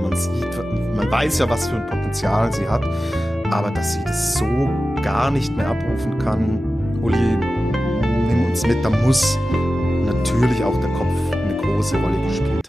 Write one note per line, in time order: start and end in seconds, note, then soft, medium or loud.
0.00 2.24 F3 medium
0.00 1.03 C4 medium
0.00 2.18 C4 medium
0.00 2.19 D#4 medium
0.00 2.20 G4 medium
0.00 0.16 A4 medium
0.00 2.21 A4 medium
0.12 0.42 F2 medium
0.12 0.72 D#4 medium
0.12 0.40 D5 medium
0.41 0.66 C2 medium
0.41 1.64 A4 medium
0.41 1.02 D5 medium
0.72 0.96 A#1 medium
0.72 1.32 D#4 medium
1.02 1.26 C2 medium
1.02 2.31 C4 medium
1.02 1.46 C5 medium
1.33 1.82 F1 medium
1.33 1.92 D#4 medium
1.48 1.63 A4 medium
1.62 1.91 F4 medium
1.62 3.48 A4 medium
1.91 2.18 G1 medium
1.91 2.31 D#4 medium
1.91 2.21 G4 medium
2.22 2.61 A1 medium
2.22 4.66 A2 medium
2.22 4.62 C#3 medium
2.22 4.63 G4 medium
2.22 2.52 A4 medium
2.22 4.62 E5 medium
2.27 4.64 A4 medium
2.53 3.13 C#4 medium
2.53 2.82 C#5 medium
2.71 2.82 C#2 medium
2.82 3.09 E2 medium
2.82 4.06 E4 medium
2.82 3.13 D5 medium
3.13 3.39 E2 medium
3.13 3.74 C#4 medium
3.13 3.42 C#5 medium
3.45 3.69 A2 loud
3.45 4.73 G3 medium
3.45 3.73 A4 medium
3.75 4.00 E2 medium
3.75 4.34 C#4 medium
3.75 4.06 G4 medium
4.05 4.30 A1 medium
4.05 4.34 F4 medium
4.35 4.60 C#2 medium
4.35 4.73 C#4 medium
4.35 4.98 G4 medium
4.63 4.90 D2 medium
4.63 5.88 D3 medium
4.63 5.85 F3 medium
4.63 5.84 C4 medium
4.63 5.85 E4 medium
4.68 5.86 A4 medium
4.96 5.21 D2 medium
4.96 5.57 C4 medium
4.96 5.60 A4 medium
5.27 5.51 A1 medium
5.57 5.82 F1 medium
5.57 6.17 C4 medium
5.57 6.46 E4 medium
5.85 6.01 C2 medium
5.85 7.16 C3 medium
5.85 7.05 A#3 medium
5.85 7.06 D4 medium
5.85 7.07 E4 medium
5.90 7.08 G4 medium
6.03 6.15 C3 medium
6.18 6.31 C2 medium
6.18 6.77 A#3 medium
6.34 6.59 E2 medium
6.47 7.15 E4 medium
6.64 6.76 D2 medium
6.78 7.03 G1 medium
6.78 7.15 A#3 medium
7.07 7.46 F1 loud
7.07 9.51 F3 medium
7.07 9.46 C4 medium
7.07 9.47 D4 medium
7.07 9.48 F4 medium
7.07 9.47 G4 medium
7.07 9.49 D5 medium
7.07 9.49 A5 medium
7.11 7.39 G4 medium
7.11 9.49 A5 medium
7.39 8.30 C4 medium
7.39 7.69 A4 medium
7.57 7.67 A1 medium
7.69 7.94 C2 medium
7.69 8.60 D4 medium
7.74 8.03 C5 loud
8.01 8.25 C2 medium
8.01 8.58 A4 loud
8.31 8.55 F2 loud
8.31 8.92 C4 medium
8.61 8.86 D2 medium
8.61 9.20 D4 medium
8.61 8.93 A#4 loud
8.92 9.16 G1 medium
8.92 9.81 C4 medium
8.92 9.22 D5 loud
9.22 9.46 G1 medium
9.22 9.58 D4 medium
9.22 9.53 C5 medium
9.49 9.76 F1 loud
9.49 11.93 F3 medium
9.49 11.88 C4 medium
9.49 11.89 D#4 medium
9.49 11.91 D#4 medium
9.49 11.91 F4 medium
9.49 11.90 G4 medium
9.49 12.61 A5 medium
9.54 11.91 A4 medium
9.54 10.40 C5 loud
9.82 10.06 F1 loud
9.82 10.72 C4 medium
10.12 10.43 C2 loud
10.12 11.03 D#4 medium
10.43 10.67 A#1 loud
10.43 11.36 A4 loud
10.43 12.27 A4 medium
10.73 10.97 C2 medium
10.73 11.32 C4 medium
11.04 11.52 F1 medium
11.04 11.62 D#4 medium
11.33 12.01 C4 medium
11.33 11.63 D5 loud
11.63 11.88 G1 medium
11.63 12.00 D#4 medium
11.63 11.91 C5 medium
11.91 12.31 A1 loud
11.91 12.61 A2 medium
11.91 12.61 C#4 medium
11.91 12.61 E4 medium
11.91 12.61 G4 medium
11.91 12.61 A4 medium
11.91 12.61 C#5 medium
11.96 12.61 A4 medium
12.24 12.61 G3 medium
12.40 12.51 C#2 loud
12.53 12.61 E2 medium
12.53 12.61 C#4 medium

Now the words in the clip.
man sieht, man weiß ja, was für ein Potenzial sie hat, aber dass sie das so gar nicht mehr abrufen kann. Uli, nimm uns mit, da muss natürlich auch der Kopf eine große Rolle gespielt